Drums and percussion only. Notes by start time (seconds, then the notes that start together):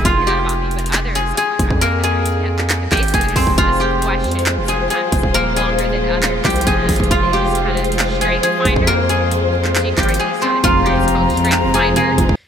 0.05 kick, closed hi-hat
0.49 closed hi-hat
0.71 closed hi-hat
0.79 closed hi-hat
0.86 closed hi-hat
0.93 clap, closed hi-hat
1.15 closed hi-hat
1.37 closed hi-hat
1.59 kick, closed hi-hat
1.70 kick
1.81 closed hi-hat
2.04 closed hi-hat
2.26 closed hi-hat
2.59 clap
2.70 clap, closed hi-hat
2.92 kick, clap, closed hi-hat
2.97 closed hi-hat
3.03 closed hi-hat
3.08 closed hi-hat
3.14 kick, closed hi-hat
3.21 closed hi-hat
3.29 closed hi-hat
3.36 kick, open hi-hat
3.47 kick
3.58 kick, closed hi-hat
4.02 closed hi-hat
4.24 closed hi-hat
4.31 closed hi-hat
4.39 closed hi-hat
4.46 clap, closed hi-hat
4.68 closed hi-hat
4.90 closed hi-hat
5.12 kick, closed hi-hat
5.23 kick
5.34 closed hi-hat
5.57 closed hi-hat
5.79 closed hi-hat
6.23 clap, closed hi-hat
6.45 kick, clap, closed hi-hat
6.50 closed hi-hat
6.56 closed hi-hat
6.61 closed hi-hat
6.67 kick, closed hi-hat
6.89 kick, closed hi-hat, open hi-hat
6.96 kick, closed hi-hat
7.04 closed hi-hat
7.11 kick, closed hi-hat
7.55 closed hi-hat
7.77 closed hi-hat
7.84 closed hi-hat
7.92 closed hi-hat
7.99 clap, closed hi-hat
8.21 closed hi-hat
8.43 closed hi-hat
8.65 kick, closed hi-hat
8.76 kick
8.87 closed hi-hat
9.09 closed hi-hat
9.31 closed hi-hat
9.64 clap
9.76 clap, closed hi-hat
9.98 kick, clap, closed hi-hat
10.03 closed hi-hat
10.09 closed hi-hat
10.14 closed hi-hat
10.64 kick, closed hi-hat
11.08 closed hi-hat
11.30 closed hi-hat
11.37 closed hi-hat
11.45 closed hi-hat
11.52 clap, closed hi-hat
11.74 closed hi-hat
11.96 closed hi-hat
12.18 kick, closed hi-hat
12.29 kick